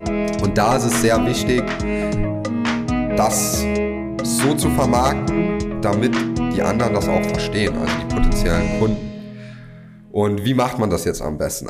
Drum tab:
CC |--------------------------------|--------------------------------|--------------------------------|--------------------------------|
HH |x---xxxx----x---x---x---x---x---|x-----x-----x---x---x-------x---|x---x-------x---x---x---x---x---|x-----x-----x---x---x-------x---|
CP |----------------x-------------x-|----------------x---------------|----------------x---------------|----------------x---------------|
SD |------------r---------------r---|------------r---------------r---|------------r---------------r---|------------r---------------r---|

CC |----------------------------x---|--------------------------------|
HH |x---xxxx----x---x---x---x-------|--------------------------------|
CP |----------------x---------------|--------------------------------|
SD |------------r-------------------|--------------------------------|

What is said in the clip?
Und da ist es sehr wichtig, das so zu vermarkten, damit die anderen das auch verstehen, also die potenziellen Kunden. Und wie macht man das jetzt am besten?